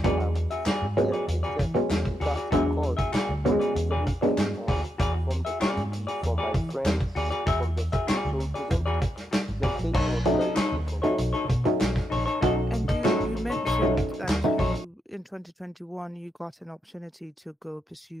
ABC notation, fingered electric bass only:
X:1
M:4/4
L:1/16
Q:1/4=97
K:E
V:1 name="Fingered electric bass" clef=bass
E,,3 z2 G,,2 z E,, z E, z E,, z D,, z | E,,3 z2 =D,,2 z E,,2 z2 G,, z ^D,, z | E,,3 z2 G,,2 z E,, z E, z E,, z D,, z | E,,3 z2 =D,,2 z E,,2 z3 G,,, A,,, ^A,,, |
B,,,3 z2 D,,2 z B,,, z B,, z B,,, z ^A,,, z | B,,,3 z2 A,,,2 z B,,,2 z2 D,, z ^A,,, z |]